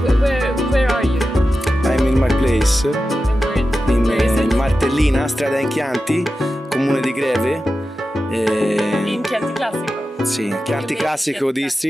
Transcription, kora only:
0.00 1.65 B3 medium
0.00 0.48 D4 medium
0.00 0.61 F#4 medium
0.00 0.47 G#4 medium
0.09 0.90 E4 medium
0.09 0.58 B4 medium
0.41 0.65 C#4 medium
0.41 1.73 A4 medium
0.58 0.96 D4 medium
0.58 1.21 B4 medium
0.90 1.36 E4 medium
0.90 1.28 C#5 medium
1.21 1.42 D4 medium
1.21 2.16 B4 medium
1.36 1.85 E4 medium
1.36 1.73 C#5 medium
1.67 3.14 F#4 medium
1.67 1.91 D5 medium
1.85 2.62 E4 medium
1.85 2.23 C#5 medium
2.16 2.37 D4 medium
2.16 2.62 B4 medium
2.31 2.94 C#4 medium
2.31 2.93 A4 medium
2.62 3.43 E4 medium
2.62 3.10 B4 medium
2.93 3.18 C#4 medium
2.93 4.25 A4 medium
3.11 3.48 D4 medium
3.11 3.73 B4 medium
3.42 3.88 E4 medium
3.42 3.81 C#5 medium
3.74 3.94 D4 medium
3.74 4.68 B4 medium
3.88 4.37 E4 medium
3.88 4.26 C#5 medium
4.20 5.67 F#4 medium
4.20 4.43 D5 medium
4.37 5.15 E4 medium
4.37 4.75 C#5 medium
4.68 5.52 D4 medium
4.68 5.14 B4 medium
4.83 6.70 B3 medium
4.83 5.52 G#4 medium
5.14 5.95 E4 medium
5.14 5.63 B4 medium
5.46 5.70 C#4 medium
5.46 6.77 A4 medium
5.63 6.01 D4 medium
5.63 6.26 B4 medium
5.95 6.41 E4 medium
5.95 6.33 C#5 medium
6.26 6.46 D4 medium
6.26 7.21 B4 medium
6.40 6.90 E4 medium
6.40 6.78 C#5 medium
6.72 8.19 F#4 medium
6.72 6.95 D5 medium
6.89 7.67 E4 medium
6.89 7.28 C#5 medium
7.21 7.42 D4 soft
7.21 7.66 B4 medium
7.35 7.99 C#4 medium
7.35 7.98 A4 medium
7.67 8.48 E4 medium
7.67 8.15 B4 medium
7.98 8.22 C#4 medium
7.98 9.30 A4 medium
8.15 8.53 D4 medium
8.15 8.78 B4 medium
8.47 8.93 E4 medium
8.47 8.85 C#5 medium
8.79 8.99 D4 medium
8.79 9.73 B4 medium
8.93 9.42 E4 medium
8.93 9.31 C#5 medium
9.25 10.72 F#4 medium
9.25 9.48 D5 medium
9.42 10.20 E4 medium
9.42 9.80 C#5 medium
9.74 10.58 D4 soft
9.74 10.19 B4 medium
9.88 11.08 B3 medium
9.88 10.57 G#4 medium
10.19 11.00 E4 medium
10.19 10.68 B4 medium
10.51 10.75 C#4 medium
10.51 11.08 A4 medium
10.68 11.06 D4 medium
10.68 11.08 B4 medium
11.00 11.08 E4 medium
11.00 11.08 C#5 medium

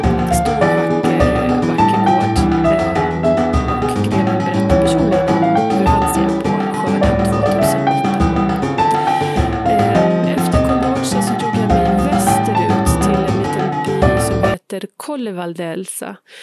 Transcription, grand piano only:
0.00 0.33 G5 loud
0.30 0.58 F5 medium
0.61 1.18 D5 medium
1.19 1.60 D5 medium
1.78 2.05 A5 loud
2.06 2.61 G5 loud
2.64 3.19 E5 loud
3.23 3.78 E5 loud
4.70 5.10 C#5 medium
5.11 5.40 C#5 medium
5.42 5.58 F5 loud
5.55 5.84 G5 medium
5.86 6.27 A5 loud
7.01 7.41 D5 medium
7.43 7.58 D5 medium
7.58 7.87 E5 medium
7.87 8.43 G5 loud
8.78 9.05 A5 loud
9.07 9.62 G5 loud
9.66 9.96 F5 medium
9.95 10.52 D#5 medium
10.53 10.94 D#5 medium
11.70 12.10 F5 medium
12.12 12.17 F5 medium
12.27 12.54 G5 loud
12.55 13.10 A5 loud
14.03 14.42 D5 medium
14.43 14.54 D5 medium

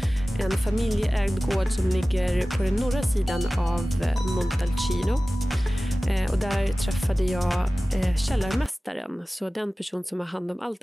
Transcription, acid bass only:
0.03 0.10 F#2 loud
0.16 0.26 F#2 medium
0.28 0.43 A2 loud
0.41 0.47 E2 loud
0.53 0.60 F#2 loud
0.66 0.76 F#2 loud
0.78 0.85 G#2 medium
0.91 0.97 F#2 loud
1.03 1.18 G#2 loud
1.16 1.26 F#2 medium
1.28 1.35 F#2 loud
1.41 1.51 B2 medium
1.53 1.57 F#2 medium
1.66 1.72 A3 loud
1.78 1.89 F#2 loud
1.91 2.01 F#3 medium
2.03 2.10 F#2 loud
2.16 2.26 F#2 medium
2.28 2.43 A2 loud
2.41 2.47 E2 loud
2.53 2.60 F#2 loud
2.66 2.76 F#2 loud
2.78 2.85 G#2 medium
2.91 2.97 F#2 loud
3.03 3.18 G#2 loud
3.16 3.26 F#2 medium
3.28 3.35 F#2 loud
3.41 3.51 F#2 loud
3.53 3.60 F#3 medium
3.66 3.79 F#2 loud
3.78 3.85 A2 medium
3.91 3.97 F#2 medium
4.03 4.10 F#2 loud
4.16 4.26 F#2 medium
4.28 4.43 A2 loud
4.41 4.47 E2 loud
4.53 4.60 F#2 loud
4.66 4.76 F#2 loud
4.78 4.85 G#2 medium
4.91 4.97 F#2 loud
5.03 5.18 G#2 loud
5.16 5.26 F#2 medium
5.28 5.35 F#2 loud
5.41 5.51 F#2 loud
5.53 5.60 F#3 medium
5.66 5.79 F#2 loud
5.78 5.85 A2 medium
5.91 5.97 F#2 loud
6.03 6.10 F#2 loud
6.16 6.26 F#2 medium
6.28 6.43 A2 loud
6.41 6.47 E2 loud
6.53 6.60 F#2 loud
6.66 6.76 F#2 loud
6.78 6.85 G#2 medium
6.91 6.97 F#2 loud
7.03 7.18 G#2 loud
7.16 7.26 F#2 medium
7.28 7.35 F#2 loud
7.41 7.51 F#2 medium
7.53 7.60 F#3 medium
7.66 7.79 F#2 medium
7.78 7.85 A2 medium
7.91 7.97 F#2 loud
8.03 8.10 F#2 loud
8.16 8.26 F#2 medium
8.28 8.43 A2 loud
8.41 8.47 E2 loud
8.53 8.60 F#2 loud

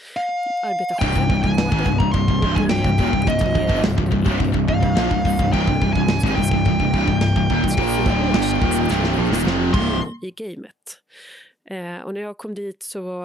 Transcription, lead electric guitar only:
0.16 0.99 F5 medium
0.99 1.40 G5 loud
1.43 2.02 G#5 medium
1.98 2.11 A#5 loud
2.11 2.55 C6 loud
2.55 2.60 G#5 medium
2.70 3.29 G5 loud
3.28 3.80 D#5 medium
4.69 5.52 F5 loud
5.53 5.93 G5 loud
5.93 6.34 G#5 loud
6.36 9.41 G5 loud
9.73 10.00 C6 medium

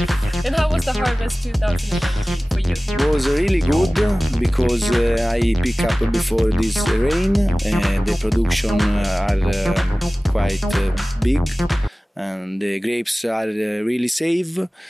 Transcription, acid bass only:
0.09 0.13 F3 medium
0.22 0.28 G#2 medium
0.33 0.40 F3 medium
0.58 0.62 F2 loud
0.70 0.80 F2 loud
0.95 1.04 G#3 medium
1.06 1.10 F3 medium
1.19 1.28 F1 medium
1.67 1.77 F2 loud
1.91 1.98 F3 loud
2.03 2.07 F3 medium
2.16 2.22 G#2 medium
2.27 2.34 F3 medium
2.51 2.55 F2 loud
2.64 2.73 F2 loud
2.88 2.98 G#3 medium
3.00 3.04 F3 medium
3.12 3.22 F1 medium
3.61 3.86 F2 loud
3.85 3.91 F1 loud
3.96 4.11 G#2 medium
4.09 4.19 F1 medium
4.21 4.28 D#2 loud
4.33 4.40 D#2 medium
4.45 4.49 F2 loud
4.58 4.67 F2 loud
4.82 4.91 G#3 medium
4.93 4.97 F3 medium
5.06 5.15 F1 medium
5.54 5.64 F2 loud
5.79 5.85 F3 loud
5.90 5.94 F3 medium
6.03 6.09 G#2 medium
6.14 6.21 F3 medium
6.38 6.43 F2 loud
6.51 6.61 F2 loud
6.75 6.85 G#3 medium
6.87 6.91 F3 medium
7.00 7.09 F1 medium
7.48 7.57 F2 loud
7.72 7.78 F3 loud
7.84 7.88 F3 medium
7.96 8.03 G#2 medium
8.08 8.15 F3 medium
8.32 8.36 F2 loud
8.45 8.54 F2 loud
8.69 8.78 G#3 medium
8.80 8.84 F3 medium
8.93 9.02 F1 medium
9.41 9.51 F2 loud
9.66 9.72 F3 loud
9.77 9.81 F3 medium
9.90 9.96 G#2 medium
10.01 10.08 F3 medium
10.25 10.30 F2 loud
10.38 10.48 F2 loud
10.62 10.72 G#3 medium
10.74 10.78 F3 medium
10.87 10.96 F1 medium
11.35 11.44 F2 loud
11.59 11.65 F3 loud
11.71 11.75 F3 medium
11.83 11.88 G#2 medium

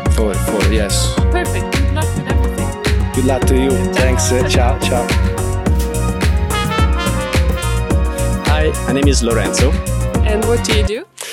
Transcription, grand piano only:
0.00 0.44 F#3 medium
0.00 0.44 A#3 medium
0.00 0.45 C#4 medium
0.00 0.45 D#4 medium
0.00 0.45 A#4 medium
0.47 0.56 F#3 medium
0.47 0.56 A#3 medium
0.47 0.56 C#4 medium
0.47 0.56 D#4 medium
0.47 0.57 A#4 loud
1.17 2.26 F#3 medium
1.17 2.26 A#3 medium
1.17 2.27 C#4 medium
1.17 2.27 F4 medium
1.17 2.27 A#4 medium
2.29 2.54 F#3 medium
2.29 2.54 A#3 medium
2.29 2.54 C#4 medium
2.29 2.55 F4 medium
2.29 2.55 A#4 medium
2.57 2.66 F#3 medium
2.57 2.67 A#3 medium
2.57 2.67 C#4 medium
2.57 2.67 F4 medium
2.57 2.67 C#5 medium
3.41 4.79 F#3 medium
3.41 4.79 A#3 medium
3.41 4.79 C#4 medium
3.41 4.80 A#4 medium
3.41 4.80 F5 medium
4.81 4.93 F#3 medium
4.81 4.93 A#3 medium
4.81 4.93 C#4 medium
4.81 4.93 F4 medium
4.81 4.93 A#4 medium
4.95 5.62 F#3 medium
4.95 5.63 A#3 medium
4.95 5.63 C#4 medium
4.95 5.63 F4 medium
4.95 5.63 A#4 medium
5.65 6.75 F#3 medium
5.65 6.75 A#3 medium
5.65 6.75 C#4 medium
5.65 6.75 D#4 medium
5.65 6.76 A#4 medium
6.78 7.03 F#3 medium
6.78 7.03 A#3 medium
6.78 7.03 C#4 medium
6.78 7.03 D#4 medium
6.78 7.03 A#4 medium
7.06 7.15 F#3 medium
7.06 7.15 A#3 medium
7.06 7.15 C#4 medium
7.06 7.15 D#4 medium
7.06 7.15 C5 medium
7.89 9.41 F#3 medium
7.89 9.41 A#3 medium
7.89 9.42 C#4 medium
7.89 9.42 D#4 medium
7.89 9.42 A#4 medium
9.44 9.53 F#3 medium
9.44 9.53 A#3 medium
9.44 9.53 C#4 medium
9.44 9.54 D#4 medium
9.44 9.54 A#4 loud
10.14 10.87 F#3 medium
10.14 10.87 A#3 medium
10.14 10.87 C#4 medium
10.14 10.87 F4 medium
10.14 10.87 A#4 medium

